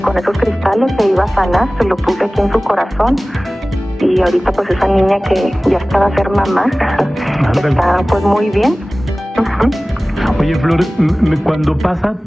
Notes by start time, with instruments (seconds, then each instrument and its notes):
Already playing: fm electric piano G3 D4 E4 B4, grand piano D5
0.08 analog synth bass B1
0.18 muted clean electric guitar stroke, open hi-hat
0.34 analog synth bass D2, clean electric guitar G3, string section E4 G4 D5, kick, closed hi-hat
0.43 analog synth bass E2, grand piano E5, closed hi-hat
0.62 clean electric guitar B3
0.72 fm electric piano G3 D4 E4 B4, muted clean electric guitar stroke, closed hi-hat
0.88 clean electric guitar A3, grand piano G5, kick, closed hi-hat
0.99 clean electric guitar G3, snare, closed hi-hat
1.16 analog synth bass D2, muted clean electric guitar stroke, kick
1.25 analog synth bass F1, string section E4 G4 D5, grand piano A5, kick, open hi-hat
1.44 analog synth bass F#1, clean electric guitar G3, closed hi-hat
1.53 analog synth bass G1, fm electric piano G3 D4 E4 B4, clean electric guitar A3, string section E4 G4 B4, grand piano B5, kick, closed hi-hat
1.72 analog synth bass G1
1.81 clean electric guitar B3, kick, closed hi-hat
1.98 analog synth bass A1, string section E4 G4 B4, muted clean electric guitar stroke, kick, closed hi-hat
2.07 clean electric guitar A3, string section E4 G4 B4, grand piano A5, snare, closed hi-hat
2.35 analog synth bass G1, grand piano G5, muted clean electric guitar stroke, kick, open hi-hat
2.52 clean electric guitar G3, string section E4 G4 B4, closed hi-hat
2.63 closed hi-hat
2.80 clean electric guitar B3
2.91 analog synth bass G1, muted clean electric guitar stroke, closed hi-hat
3.07 clean electric guitar A3, closed hi-hat
3.18 snare, closed hi-hat
3.35 analog synth bass G2, clean electric guitar B3, kick
3.45 string section E4 G4 B4, grand piano E5, muted clean electric guitar stroke, open hi-hat
3.62 analog synth bass G#1, clean electric guitar D4, closed hi-hat
3.71 analog synth bass A1, fm electric piano G3 C#4 E4 A4, clean electric guitar A3, string section C#4 G4 A4, kick, closed hi-hat
4.00 clean electric guitar B3, closed hi-hat
4.16 analog synth bass G1, string section C#4 G4 A4, muted clean electric guitar stroke, kick, closed hi-hat
4.26 clean electric guitar A3, string section C#4 G4 A4, snare, closed hi-hat
4.44 analog synth bass G1
4.54 muted clean electric guitar stroke, open hi-hat
4.71 analog synth bass A1, clean electric guitar G3, string section C#4 G4 A4, kick, closed hi-hat
4.80 analog synth bass B1, grand piano G5, closed hi-hat
4.98 clean electric guitar B3
5.09 muted clean electric guitar stroke, closed hi-hat
5.24 clean electric guitar A3, grand piano F#5, kick, closed hi-hat
5.36 clean electric guitar G3, snare, closed hi-hat
5.53 analog synth bass A1, muted clean electric guitar stroke, kick
5.57 grand piano D#5
5.62 analog synth bass C2, string section C#4 G4 A4, grand piano E5, kick, open hi-hat
5.80 analog synth bass C#2, clean electric guitar G3, closed hi-hat
5.89 analog synth bass D2, fm electric piano F#3 B3 D4 A4, clean electric guitar A3, string section D4 F#4 B4, grand piano C#5, kick, closed hi-hat
6.07 analog synth bass D2
6.18 clean electric guitar B3, kick, closed hi-hat
6.34 analog synth bass E2, string section D4 F#4 B4, muted clean electric guitar stroke, kick, closed hi-hat
6.45 clean electric guitar A3, string section D4 F#4 B4, snare, closed hi-hat
6.72 analog synth bass D2, grand piano D5, muted clean electric guitar stroke, kick, closed hi-hat
6.89 clean electric guitar A3, string section D4 F#4 B4, closed hi-hat
7.00 analog synth bass D3, closed hi-hat
7.16 clean electric guitar B3, snare
7.27 analog synth bass D3, fm electric piano F#3 B3 D4 A4, grand piano E5, muted clean electric guitar stroke, closed hi-hat
7.44 analog synth bass D2, clean electric guitar D4, closed hi-hat
7.54 grand piano F#5, snare, closed hi-hat
7.71 analog synth bass E2, clean electric guitar D4, kick
7.81 analog synth bass D2, string section D4 F#4 B4, muted clean electric guitar stroke, open hi-hat
7.98 analog synth bass D#2, clean electric guitar B3, closed hi-hat
8.08 analog synth bass E2, fm electric piano G3 D4 E4 B4, clean electric guitar A3, string section E4 G4 D5, grand piano A5, kick, closed hi-hat, crash
8.36 clean electric guitar B3, string section E4 G4 D5, closed hi-hat
8.53 analog synth bass B1, muted clean electric guitar stroke, kick, closed hi-hat
8.63 clean electric guitar A3, snare, closed hi-hat
8.81 analog synth bass B1
8.91 analog synth bass B1, muted clean electric guitar stroke, open hi-hat
9.07 clean electric guitar G3, string section E4 G4 D5, kick, closed hi-hat
9.18 grand piano G5, closed hi-hat
9.35 analog synth bass B1, clean electric guitar B3, string section E4 G4 D5
9.45 analog synth bass B1, muted clean electric guitar stroke, closed hi-hat
9.62 clean electric guitar A3, kick, closed hi-hat
9.72 clean electric guitar G3, grand piano E5, snare, closed hi-hat
9.89 analog synth bass A1, string section E4 G4 D5, muted clean electric guitar stroke, kick
10.00 analog synth bass F1, kick, open hi-hat
10.16 analog synth bass F#1, clean electric guitar G3, string section E4 G4 D5, closed hi-hat
10.26 analog synth bass G1, fm electric piano G3 D4 E4 B4, clean electric guitar A3, string section E4 G4 B4, grand piano D5, kick, closed hi-hat
10.54 clean electric guitar B3, kick, closed hi-hat
10.63 grand piano F#5
10.71 analog synth bass D2, grand piano G5, muted clean electric guitar stroke, kick, closed hi-hat
10.81 clean electric guitar A3, string section E4 G4 B4, snare, closed hi-hat
10.99 analog synth bass D2
11.09 analog synth bass D2, muted clean electric guitar stroke, kick, open hi-hat
11.25 clean electric guitar G3, string section E4 G4 B4, closed hi-hat
11.36 closed hi-hat
11.54 analog synth bass D2, clean electric guitar B3
11.63 analog synth bass D2, muted clean electric guitar stroke, closed hi-hat
11.80 clean electric guitar A3, closed hi-hat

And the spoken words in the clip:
con esos cristales se iba a sanar. Se lo puse aquí en su corazón y ahorita pues esa niña que ya estaba a ser mamá está pues muy bien. Oye Flor, cuando pasa